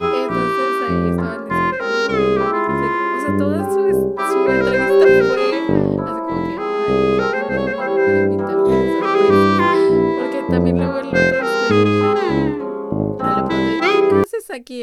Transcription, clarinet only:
0.00 0.21 G#4 loud
0.21 0.30 G#4 medium
0.29 1.18 G4 loud
1.50 1.70 F4 loud
1.72 1.81 C5 medium
1.80 2.08 A#4 loud
2.08 2.39 G#4 medium
2.37 2.52 G4 loud
2.52 2.67 F4 medium
2.68 3.54 F4 medium
4.18 4.33 G4 medium
4.31 4.48 G#4 medium
4.47 4.63 C5 loud
4.61 4.73 A#4 medium
4.73 4.91 C5 loud
4.90 5.04 C#5 loud
5.05 5.22 C5 loud
5.21 5.36 A#4 loud
5.36 5.51 G#4 medium
5.52 5.95 E4 medium
6.27 6.59 E4 medium
6.58 7.20 G#4 medium
7.19 7.35 A#4 medium
7.34 7.43 C5 medium
7.41 7.51 C#5 medium
7.49 7.59 C5 medium
7.57 7.68 C#5 medium
7.66 7.75 C5 medium
7.73 7.83 C#5 medium
7.81 7.89 C5 medium
7.87 7.98 C#5 medium
7.97 8.24 C5 medium
8.71 9.03 E4 medium
9.01 9.07 G#4 loud
9.06 9.16 G4 loud
9.15 9.32 G#4 loud
9.30 9.61 G4 loud
9.59 9.76 F4 loud
9.74 9.89 E4 medium
9.90 10.76 E4 medium
11.13 11.31 C5 loud
11.32 11.44 C5 medium
11.42 11.72 A#4 loud
11.71 11.84 G#4 loud
11.85 12.13 G#4 medium
12.15 12.71 E4 medium
13.50 13.78 E4 loud
13.81 14.01 G#4 loud
14.02 14.14 G#4 medium
14.12 14.24 G4 medium

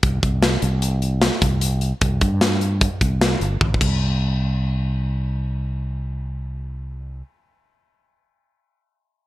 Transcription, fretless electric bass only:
0.03 0.19 C2 medium
0.23 0.56 C2 medium
0.63 1.28 C2 medium
1.42 1.91 C2 medium
2.02 2.18 C2 loud
2.22 2.87 G2 medium
3.01 3.34 C2 medium
3.40 3.58 G1 medium
3.61 3.79 A1 medium
3.81 7.21 C2 medium

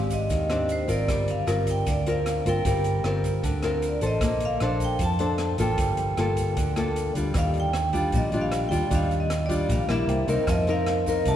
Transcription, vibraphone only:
0.00 0.13 F5 medium
0.13 0.72 D#5 medium
0.72 0.91 C5 medium
0.92 1.31 D5 medium
1.30 1.66 F5 medium
1.71 1.89 G5 medium
1.90 2.08 D5 medium
2.10 2.48 F5 medium
2.49 3.02 G5 medium
3.88 3.96 D5 medium
4.07 4.45 D#5 medium
4.45 4.84 F5 medium
4.84 5.03 G5 medium
5.04 5.62 A5 medium
5.61 7.13 G5 medium
7.39 7.55 F5 medium
7.60 8.18 G5 medium
8.17 8.42 D#5 medium
8.41 8.67 F5 medium
8.69 8.94 G5 medium
8.95 9.20 F5 medium
9.20 9.46 D#5 medium
9.46 9.72 D5 medium
9.72 9.89 F5 medium
9.92 10.27 E5 medium
10.50 10.69 D#5 medium
10.70 11.29 F5 medium
11.28 11.36 A5 loud

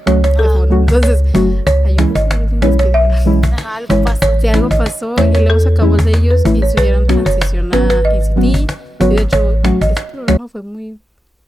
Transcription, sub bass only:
0.07 1.31 C#2 loud
1.35 1.60 F#1 medium
1.67 2.06 C#2 loud
2.15 2.64 G#1 medium
2.62 3.54 B1 loud
3.90 4.15 G#1 medium
4.22 4.61 A1 loud
4.71 4.83 A1 medium
5.18 6.41 E2 loud
6.45 6.71 A1 medium
6.77 7.16 B1 loud
7.26 7.63 F#1 medium
7.73 8.65 G#1 medium
9.01 9.26 G#1 medium
9.33 9.72 A1 loud
9.81 9.93 A1 loud
10.29 10.38 C#2 loud

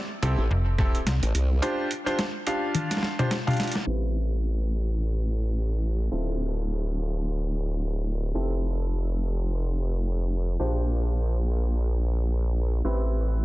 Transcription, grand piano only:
0.22 0.40 C4 medium
0.22 0.40 E4 medium
0.22 0.40 G4 medium
0.22 0.40 A4 loud
0.79 0.96 C4 medium
0.79 0.96 E4 medium
0.79 0.96 G4 medium
0.79 0.96 A4 loud
1.62 1.88 D4 medium
1.62 1.88 F4 medium
1.62 1.88 G4 medium
1.62 1.88 C5 medium
2.06 2.20 D4 medium
2.06 2.20 F4 medium
2.06 2.20 G4 medium
2.06 2.20 C5 loud
2.47 3.16 D4 medium
2.47 3.16 F4 medium
2.47 3.16 G4 medium
2.47 3.16 F5 medium
3.19 3.33 D4 medium
3.19 3.33 F4 medium
3.19 3.33 G4 medium
3.19 3.33 C5 medium
3.47 3.71 D4 medium
3.47 3.71 F4 medium
3.47 3.71 G4 medium
3.47 3.71 F5 medium
3.87 6.08 C4 medium
3.87 6.08 E4 medium
3.87 6.08 G4 medium
3.87 6.08 B4 medium
6.12 8.33 C4 medium
6.12 8.33 E4 medium
6.12 8.33 F4 medium
6.12 8.33 A4 medium
8.35 10.57 C4 medium
8.35 10.57 E4 medium
8.35 10.57 G4 medium
8.35 10.57 A4 medium
10.60 12.81 D4 medium
10.60 12.81 F4 medium
10.60 12.81 G4 medium
10.60 12.81 C5 medium
12.85 13.44 C4 medium
12.85 13.44 E4 medium
12.85 13.44 G4 medium
12.85 13.44 B4 medium

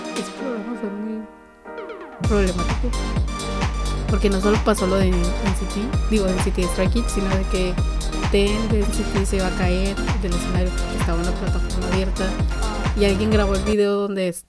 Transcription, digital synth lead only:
0.05 0.22 D#6 medium
2.24 2.42 D6 loud
2.58 2.76 D6 medium
2.93 3.11 C6 loud
3.28 3.71 D6 loud
3.74 3.92 D6 medium
4.08 4.26 D6 loud
4.43 4.61 D6 medium
4.78 4.96 C6 medium
5.12 5.56 D6 loud
5.59 5.76 D6 medium
5.93 6.11 D#6 loud
6.28 6.46 D#6 medium
6.62 6.80 C6 loud
6.97 7.40 D#6 loud
7.43 7.61 D#6 medium
7.78 7.96 D#6 loud
8.12 8.30 D#6 medium
8.47 8.65 C6 loud
8.82 8.91 D#6 loud
8.93 9.22 F6 loud
9.28 9.37 F6 medium
9.39 9.60 F6 loud
9.62 9.80 F6 loud
9.97 10.15 F6 medium
10.31 10.49 D#6 loud
10.66 11.10 F6 loud
11.12 11.30 F6 medium
11.47 11.65 F6 loud
11.82 11.99 F6 medium
12.16 12.34 D#6 medium
12.51 12.94 F6 loud
12.97 13.15 F6 medium
13.32 13.49 D6 loud
13.66 13.73 D6 medium

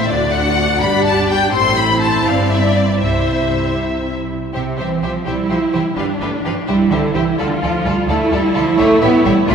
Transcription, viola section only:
0.00 0.11 C4 medium
0.00 0.10 E4 medium
0.10 0.81 D4 medium
0.10 0.82 F#4 medium
0.82 1.53 D4 medium
0.82 1.54 G4 medium
1.54 3.01 C4 medium
1.54 2.98 E4 medium
3.01 4.31 E4 soft
4.54 5.22 C4 medium
5.27 5.97 E4 medium
5.98 6.67 D4 medium
6.68 7.38 E4 medium
7.39 8.09 F4 medium
8.09 9.46 E4 medium
9.49 9.54 D4 medium

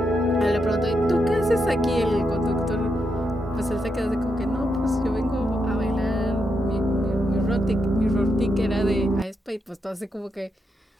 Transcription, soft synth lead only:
0.00 0.29 A4 loud
0.29 3.85 G#4 medium
4.38 5.42 C4 loud
5.40 6.43 A3 medium
6.41 7.97 G3 loud
7.95 8.45 A3 medium
8.46 8.93 G3 medium
8.95 9.22 G3 medium

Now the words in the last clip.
a él le preguntó, ¿y tú qué haces aquí? El conductor, pues él se quedó así como que, no, pues yo vengo a bailar mi, mi, mi rotic. Mi rotic era de aespa y pues todo así como que,